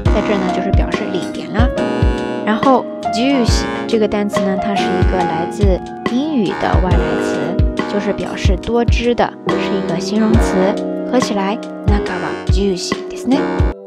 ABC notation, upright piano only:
X:1
M:4/4
L:1/16
Q:"Swing 16ths" 1/4=70
K:G#dor
V:1 name="Upright piano"
z2 e4- e c d6 e2- | e4 d e f2 g6 z2 | [G,B,DFA]12 [=G,=D=EFB]4 | [F,CDAe]12- [F,CDAe]2 [F,CDEA]2 |]
V:2 name="Upright piano"
[E,B,D]8 [G,A,CD]2 z6 | [G,CE]6 [E,G,A,]8- [E,G,A,]2 | z16 | z16 |]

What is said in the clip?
在这儿呢，就是表示里边了。然后 juicy 这个单词呢，它是一个来自英语的外来词，就是表示多汁的，是一个形容词。合起来，nakawa juicy ですね。